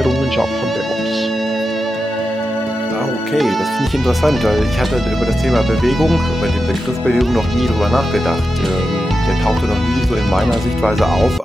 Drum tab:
CC |----------------|x---------------|----------------|
SD |----------------|----o-------o---|----o-------o---|
FT |----------------|o--o----o--o--oo|o--o----o--o--oo|
BD |----------------|o-------------o-|----------o-----|